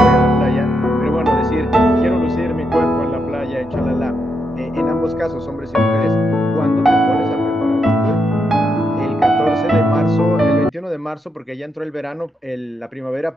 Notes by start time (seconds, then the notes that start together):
Already playing: B5
0.00 D1 D2 B4 F#5
0.83 B3 F#4
1.26 A4 A5
1.73 E1 E2 A4 E5 A5
2.72 B3 E4 G#4 E5 G#5
3.73 E1 E2
4.76 B3 E4
5.75 A2 C#5
6.04 E3
6.33 A3
6.61 C#4
6.86 E4 F#5
7.14 A4
7.38 E4
7.61 C#4
7.83 A2 E5
8.08 E3
8.31 G#3
8.51 D4 G#5
8.77 E4
8.99 G#4
9.22 E4 F#5
9.47 D4 D5
9.69 A2 E5
9.95 E3
10.19 A3
10.39 C#4 D5
10.65 F#4